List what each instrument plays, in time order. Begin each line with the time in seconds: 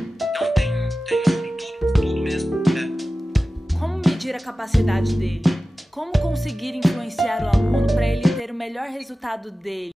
0.20 grand piano E5, closed hi-hat, shaker
0.41 grand piano D5
0.56 upright bass A#1, grand piano C5, kick, closed hi-hat
0.90 shaker
1.11 grand piano A#4
1.25 snare, closed hi-hat
1.60 shaker
1.81 upright bass C2, grand piano A#4
1.95 upright bass D2, grand piano F#3 C4 E4 A4, kick, closed hi-hat
2.30 closed hi-hat, shaker
2.52 grand piano G4
2.65 grand piano E4, snare, closed hi-hat
2.99 closed hi-hat, shaker
3.35 kick, closed hi-hat
3.56 muted upright bass stroke
3.69 upright bass E2, shaker
4.04 snare, closed hi-hat
4.39 shaker
4.74 upright bass G1, grand piano A3 A#3 F4, kick, closed hi-hat
5.09 closed hi-hat, shaker
5.44 snare, closed hi-hat
5.78 closed hi-hat, shaker
6.14 upright bass A#1, grand piano D5, kick, closed hi-hat
6.49 shaker
6.82 snare, closed hi-hat
7.18 grand piano F5, shaker
7.39 upright bass F1
7.53 upright bass G1, grand piano A3 A#3 F4, kick, closed hi-hat
7.74 grand piano C#5
7.88 grand piano D5, closed hi-hat, shaker
8.23 grand piano C5, snare, closed hi-hat